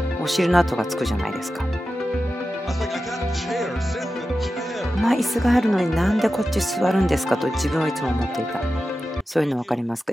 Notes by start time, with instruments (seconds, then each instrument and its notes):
Already playing: sub bass D2, string section D3 C4 F4, felt piano C4 F4 A4 C5, soft synth lead C5
0.10 felt piano F4, synth arpeggio sound A5
0.24 felt piano C4, soft synth lead A4, synth arpeggio sound C5
0.37 felt piano A4, synth arpeggio sound C5
0.51 sub bass D2, felt piano C4
0.65 felt piano C5
0.79 felt piano C4, synth arpeggio sound C5
0.92 felt piano F4, synth arpeggio sound C5
1.05 sub bass D2, felt piano C4, synth arpeggio sound D6
1.19 felt piano A4, synth arpeggio sound C6
1.32 felt piano C4, synth arpeggio sound F5
1.46 felt piano C5
1.59 sub bass D2, felt piano C4, synth arpeggio sound C5
1.73 felt piano F4, synth arpeggio sound A5
1.86 string section F3 B3 G4, felt piano B3, synth arpeggio sound B4, soft synth lead B4
2.00 felt piano G4, synth arpeggio sound B4
2.13 sub bass D2, felt piano B3
2.27 felt piano B4, soft synth lead D5
2.40 felt piano B3, synth arpeggio sound B4
2.54 felt piano F4, synth arpeggio sound B4
2.67 sub bass D2, felt piano B3, soft synth lead E5, synth arpeggio sound D6
2.81 felt piano G4, synth arpeggio sound B5
2.94 felt piano B3, synth arpeggio sound F5, soft synth lead F5
3.08 felt piano B4
3.21 sub bass D2, felt piano B3, synth arpeggio sound B4
3.35 felt piano F4, synth arpeggio sound G5
3.48 felt piano B3, synth arpeggio sound B4, soft synth lead F5
3.62 felt piano G4, synth arpeggio sound B4
3.76 sub bass D2, felt piano B3, soft synth lead E5
3.89 felt piano B4
4.02 felt piano B3, string section A4, synth arpeggio sound B4, soft synth lead D5
4.16 felt piano F4, synth arpeggio sound B4
4.29 sub bass D2, felt piano B3, soft synth lead B4, synth arpeggio sound D6
4.43 felt piano G4, synth arpeggio sound B5
4.57 felt piano B3, synth arpeggio sound F5
4.71 felt piano B4
4.84 sub bass D2, felt piano B3, synth arpeggio sound B4
4.97 felt piano F4, synth arpeggio sound G5
5.11 felt piano B3, synth arpeggio sound B4
5.24 felt piano G4, synth arpeggio sound B4
5.38 sub bass D2, felt piano D4
5.51 felt piano B3
5.65 felt piano B4, synth arpeggio sound B4
5.78 felt piano F4, synth arpeggio sound F5
5.92 sub bass D2, felt piano F4, synth arpeggio sound B4
6.06 felt piano B4
6.19 string section D3 C4 F4, felt piano C4, soft synth lead D5, synth arpeggio sound F5
6.33 felt piano C5
6.46 sub bass D2, felt piano C4, synth arpeggio sound C5
6.59 felt piano F4, soft synth lead F5, synth arpeggio sound A5
6.73 felt piano C4, synth arpeggio sound C5
6.86 felt piano A4, synth arpeggio sound C5
6.99 sub bass D2, felt piano C4, soft synth lead G5
7.14 felt piano C5
7.26 felt piano C4, synth arpeggio sound C5, soft synth lead A5
7.40 felt piano F4, synth arpeggio sound C5
7.54 sub bass D2, felt piano C4, synth arpeggio sound D6
7.68 felt piano A4, synth arpeggio sound C6
7.80 felt piano C4, synth arpeggio sound F5, soft synth lead A5
7.95 felt piano C5
8.06 sub bass D2, felt piano C4, synth arpeggio sound C5, soft synth lead G5
8.21 felt piano F4, synth arpeggio sound A5
8.34 felt piano C4, synth arpeggio sound C5, soft synth lead F5
8.49 felt piano A4, synth arpeggio sound C5
8.61 sub bass D2, felt piano C4, soft synth lead D5
8.76 felt piano C5
8.89 felt piano C4, synth arpeggio sound C5
9.03 felt piano F4, synth arpeggio sound C5
9.16 sub bass D2, felt piano C4, synth arpeggio sound D6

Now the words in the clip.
お尻の跡がつくじゃないですか。まあ、椅子があるのになんでこっち座るんですかと自分はいつも思っていた。そういうの分かりますか？